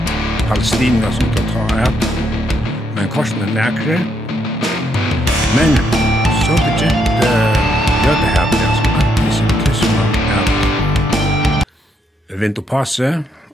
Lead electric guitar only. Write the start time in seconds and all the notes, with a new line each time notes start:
5.95 G5
6.25 A5
6.43 G5
6.62 F5
6.78 D5
6.94 F5
7.27 A5
11.14 G5
11.46 G5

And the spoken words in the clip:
Palestina som tar ta et, men korsene nekre. Men så begynte jødeheter, altså antisemitismen, at vint og passe,